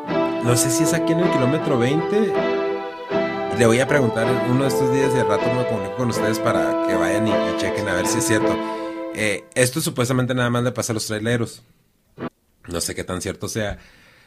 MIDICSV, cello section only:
0, 0, Header, 1, 2, 480
1, 0, Start_track
1, 0, Key_signature, 1, "minor"
1, 0, Tempo, 757576
1, 58, Time_signature, 4, 2, 24, 8
1, 7782, End_track
2, 0, Start_track
2, 0, Title_t, "Cello section"
2, 0, Program_c, 0, 48
2, 51, Note_on_c, 0, 40, 51
2, 102, Note_off_c, 0, 40, 0
2, 290, Note_on_c, 0, 40, 37
2, 340, Note_off_c, 0, 40, 0
2, 530, Note_on_c, 0, 40, 36
2, 581, Note_off_c, 0, 40, 0
2, 776, Note_on_c, 0, 40, 53
2, 827, Note_off_c, 0, 40, 0
2, 1014, Note_on_c, 0, 40, 37
2, 1065, Note_off_c, 0, 40, 0
2, 1257, Note_on_c, 0, 40, 37
2, 1307, Note_off_c, 0, 40, 0
2, 1501, Note_on_c, 0, 40, 59
2, 1551, Note_off_c, 0, 40, 0
2, 1976, Note_on_c, 0, 40, 55
2, 2027, Note_off_c, 0, 40, 0
2, 2219, Note_on_c, 0, 40, 39
2, 2270, Note_off_c, 0, 40, 0
2, 2462, Note_on_c, 0, 40, 39
2, 2512, Note_off_c, 0, 40, 0
2, 2698, Note_on_c, 0, 40, 51
2, 2748, Note_off_c, 0, 40, 0
2, 2942, Note_on_c, 0, 40, 38
2, 2992, Note_off_c, 0, 40, 0
2, 3185, Note_on_c, 0, 40, 39
2, 3235, Note_off_c, 0, 40, 0
2, 3420, Note_on_c, 0, 40, 58
2, 3470, Note_off_c, 0, 40, 0
2, 3901, Note_on_c, 0, 45, 55
2, 3951, Note_off_c, 0, 45, 0
2, 4143, Note_on_c, 0, 45, 38
2, 4193, Note_off_c, 0, 45, 0
2, 4380, Note_on_c, 0, 45, 39
2, 4430, Note_off_c, 0, 45, 0
2, 4617, Note_on_c, 0, 45, 54
2, 4668, Note_off_c, 0, 45, 0
2, 4858, Note_on_c, 0, 45, 37
2, 4908, Note_off_c, 0, 45, 0
2, 5092, Note_on_c, 0, 45, 40
2, 5143, Note_off_c, 0, 45, 0
2, 5332, Note_on_c, 0, 45, 56
2, 5383, Note_off_c, 0, 45, 0
2, 7737, Note_on_c, 0, 40, 49
2, 7782, Note_off_c, 0, 40, 0
2, 7782, End_track
0, 0, End_of_file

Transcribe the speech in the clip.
No sé si es aquí en el kilómetro 20. Y le voy a preguntar en uno de estos días y al rato me comunico con ustedes para que vayan y, chequen a ver si es cierto. Eh, esto supuestamente nada más le pasa a los traileros. No sé qué tan cierto sea.